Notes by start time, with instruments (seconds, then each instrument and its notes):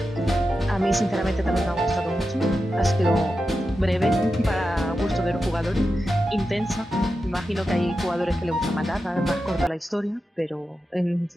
Already playing: upright bass A1, grand piano D4 A4 A#4 D5
0.16 grand piano F3 A3 C4 D4 E4 E5
0.26 upright bass F1, grand piano F4 C5 D5 F5, snare, hi-hat pedal
0.49 grand piano G4 A#4 D5 G5
0.59 upright bass G1, brush sweep, snare
0.79 grand piano F4 A#4 D5 F5, muted upright bass stroke
0.91 upright bass A#1, snare, hi-hat pedal
1.12 grand piano E4 A#4 C5 E5, snare
1.23 upright bass C2, brush sweep, snare
1.45 grand piano E3 A3 A#3 D4 F4 F5
1.55 upright bass D2, grand piano D5, snare, hi-hat pedal
1.59 grand piano G4 E5 G5
1.65 upright bass C2
1.76 upright bass A#1, grand piano A4 E5 F5 A5, snare
1.87 upright bass F2, brush sweep, snare
2.08 grand piano G4 C5 E5 G5
2.19 upright bass G2, snare, hi-hat pedal
2.40 grand piano E3 G3 A3 C4 E4 A4 C5 E5, snare
2.52 upright bass A2, brush sweep, snare
2.72 grand piano F4 A4 C5 F5
2.82 upright bass G2, grand piano G4 C5 E5 G5, snare, hi-hat pedal
3.04 grand piano E3 G3 A3 D4 A4 E5 F5 A5
3.15 upright bass F2, brush sweep, snare
3.37 grand piano G4 C5 E5 G5
3.48 upright bass E2, grand piano E3 G3 A3 C4, snare, hi-hat pedal
3.69 kick
3.80 upright bass F2
3.92 high tom
4.01 grand piano D#3 G3 A3 D4 F4 A4 C5 F5, mid tom
4.12 upright bass A2, grand piano A4, hi-hat pedal, mid tom
4.16 grand piano D#4 C5 D#5
4.22 floor tom
4.33 floor tom
4.44 upright bass F2, grand piano C#5, brush sweep, kick, snare, crash
4.49 grand piano D4 A4 A#4 D5
4.76 upright bass D2, grand piano D3 F3 A3 C4, snare, hi-hat pedal
4.98 grand piano D#4 D#5, kick, snare
5.09 upright bass A#1, grand piano F4 C5 D5 F5, brush sweep, snare
5.30 grand piano D3 F3 A3 C4
5.41 upright bass A1, snare, hi-hat pedal
5.53 snare
5.63 snare
5.73 upright bass F1, grand piano D#3 G3 G#3 C4, brush sweep, snare
6.06 upright bass G#1, grand piano F5, snare, hi-hat pedal
6.27 grand piano G#5, muted upright bass stroke
6.38 upright bass A#1, brush sweep, snare
6.59 grand piano G#5
6.70 upright bass D2, snare, hi-hat pedal
6.91 grand piano D3 F3 G3 A#3 A#5, snare
7.02 upright bass D#2, brush sweep, snare
7.23 kick
7.34 upright bass F2, snare, hi-hat pedal
7.55 snare
7.66 upright bass G2, grand piano D3 F3 G3 A#3 G5, brush sweep, snare
7.86 grand piano G#5, muted upright bass stroke
7.98 upright bass D#2, snare, hi-hat pedal
8.20 grand piano G#5
8.30 upright bass E2, brush sweep, snare
8.51 grand piano A#5
8.61 upright bass F2, grand piano D3 E3 G3 A#3, snare, hi-hat pedal
8.83 snare
8.93 upright bass D#2, brush sweep, snare
9.15 grand piano C#3 F3 G3 C4 C5
9.25 upright bass C#2, grand piano C#5, snare, hi-hat pedal
9.46 grand piano E5, snare
9.58 upright bass D2, grand piano D3 F3 A3 C4 F5, brush sweep, snare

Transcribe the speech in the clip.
A mí, sinceramente, también me ha gustado mucho. Ha sido breve para gusto de los jugadores, intensa. Imagino que hay jugadores que les gusta más larga, más corta la historia, pero en-